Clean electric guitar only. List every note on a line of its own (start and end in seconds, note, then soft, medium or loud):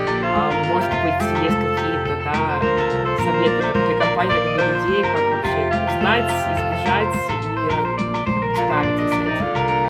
0.07 0.22 D5 medium
0.23 0.50 C5 medium
0.52 0.62 A#4 medium
0.64 0.78 A#4 medium
0.79 0.92 G4 medium
0.92 1.19 F4 medium
1.20 1.47 G4 medium
1.48 1.75 A4 medium
1.77 2.04 G4 medium
2.06 2.19 A4 medium
2.20 2.33 A4 medium
2.34 2.48 A#4 medium
2.49 2.61 C5 medium
2.62 2.77 C5 medium
2.78 3.04 A4 medium
3.06 3.18 C5 medium
3.19 3.33 A#4 medium
3.34 3.46 C5 medium
3.47 3.74 D5 medium
3.75 3.90 C5 medium
3.91 4.17 A#4 medium
4.19 4.31 C5 medium
4.32 4.46 D5 medium
4.47 4.59 D#5 medium
4.60 4.75 D5 medium
4.75 5.02 C5 medium
5.03 5.15 A#4 medium
5.16 5.31 A#4 medium
5.31 5.43 G4 medium
5.44 5.71 F4 medium
5.72 5.99 G4 medium
6.01 6.28 A4 medium
6.29 6.56 G4 medium
6.57 6.71 A4 medium
6.72 6.85 A4 medium
6.86 7.00 A#4 medium
7.00 7.12 C5 medium
7.13 7.28 C5 medium
7.29 7.56 A4 medium
7.57 7.69 C5 medium
7.69 7.84 A#4 medium
7.85 7.97 C5 medium
7.98 8.25 D5 medium
8.26 8.41 C5 medium
8.42 8.69 A#4 medium
8.70 8.83 C5 medium
8.83 8.98 D5 medium
8.99 9.11 D#5 medium
9.11 9.25 D5 medium
9.27 9.54 D5 medium
9.56 9.68 A#4 medium
9.69 9.83 A#4 medium
9.84 9.88 G4 medium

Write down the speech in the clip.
А, может быть, есть какие-то, да, э, советы как для компаний, так и для людей, как вообще узнать, избежать и как бы справиться с этим.